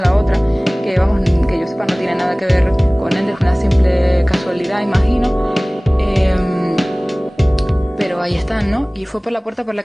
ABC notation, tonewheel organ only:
X:1
M:4/4
L:1/8
Q:"Swing 16ths" 1/4=98
K:Ador
V:1 name="Tonewheel organ"
[C,G,A,B,E]3 [C,G,A,B,E]4- [C,G,A,B,E] | [C,G,A,B,E]3 [C,G,A,B,E]3 [C,G,A,B,E] [C,G,A,B,E] | [D,G,A,B,F]3 [D,G,A,B,F]4- [D,G,A,B,F] | [D,G,A,B,F]3 [D,G,A,B,F]3 [D,G,A,B,F] [D,G,A,B,F] |]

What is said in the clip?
la otra, que vamos, que yo sepa no tiene nada que ver con Ende, es una simple casualidad, imagino. Eh, pero ahí están, ¿no? Y fue por la puerta por la